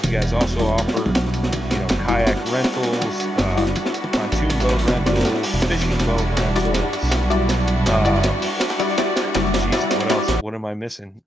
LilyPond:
<<
  \new Staff \with { instrumentName = "Synth stab" } { \time 4/4 \key e \minor \tempo 4 = 161 r4. <g e' fis' d''>4 <g e' fis' d''>8 r4 | r4. <g e' fis' d''>8 r2 | r4. <g e' fis' d''>4 r4. | r4. <g e' fis' d''>8 r2 |
r4. <g e' fis' d''>8 r4. <g e' fis' d''>8 | r4. <g e' fis' d''>8 r4. <g e' fis' d''>8 | <g e' fis' d''>4 <g e' fis' d''>4 <g e' fis' d''>4 <g e' fis' d''>4 | }
  \new Staff \with { instrumentName = "String section" } { \time 4/4 \key e \minor << { fis'1~ | fis'1~ | fis'1~ | fis'1 |
fis'1~ | fis'1~ | fis'1 | } \\ { <g d' e'>1~ | <g d' e'>1~ | <g d' e'>1~ | <g d' e'>1~ |
<g d' e'>1~ | <g d' e'>1~ | <g d' e'>1 | } >> }
  \new Staff \with { instrumentName = "Detuned saw bass" } { \clef bass \time 4/4 \key e \minor e,,2~ e,,16 r8 b,,4~ b,,16~ | b,,4 fis,,4 g,,16 r4. r16 | r4 fis,,4 r4. a,,8~ | a,,4 fis,,4 r8. e,,16 e,,4 |
e,,2~ e,,16 r8 b,,4~ b,,16~ | b,,4 fis,,4 g,,16 r4. r16 | r4 fis,,4 r4. a,,8 | }
  \new DrumStaff \with { instrumentName = "Drums" } \drummode { \time 4/4 <bd cymr tamb>8 <cymr tamb>8 <cymr sn tamb>16 sn16 <hho cymr sn>16 hh16 <bd cymr tamb>16 sn16 <cymr tamb>16 bd16 <cymr sn tamb>16 sn16 <cymr tamb>16 sn16 | <bd cymr tamb>16 sn16 <cymr sn tamb>8 <cymr sn tamb>16 bd16 <cymr tamb>16 sn16 <cymr sn tamb>16 sn16 <hho tamb>8 <cymr sn tamb>16 sn16 <cymr sn tamb>16 sn16 | <bd cymr tamb>8 <cymr tamb>8 <cymr sn tamb>16 sn16 <hho cymr sn>16 <hh sn>16 <bd cymr tamb>16 sn16 <cymr tamb>16 bd16 <cymr sn tamb>16 sn16 <cymr sn tamb>8 | <hho bd cymr sn>16 <sn tamb>16 <cymr sn>16 <hho sn>16 <cymr sn tamb>16 bd16 <cymr sn tamb>16 <cymr sn>32 <cymr sn>32 <cymr sn tamb>16 sn16 <hho tamb>8 <cymr sn tamb>16 sn16 <cymr sn tamb>16 sn16 |
<cymr sn tamb>8 <cymr tamb>8 <cymr sn tamb>16 sn16 <hho cymr sn>16 hh16 <cymr sn tamb>8 <cymr tamb>8 <cymr sn tamb>16 sn16 <cymr tamb>8 | <cymr sn tamb>16 sn16 <cymr tamb>8 <cymr sn tamb>8 <cymr tamb>16 sn16 <cymr sn tamb>8 <hho tamb>8 <cymr sn tamb>16 sn16 <cymr tamb>16 sn16 | <cymr sn tamb>8 <cymr sn tamb>8 <cymr sn tamb>16 sn16 <hho cymr sn>16 hh16 <cymr sn tamb>8 <cymr sn tamb>16 cymr16 <cymr sn tamb>16 sn16 <cymr sn tamb>8 | }
>>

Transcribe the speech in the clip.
You guys also offer, you know, kayak rentals, uh, pontoon boat rentals, fishing boat rentals. Um, geez, what else? What am I missing?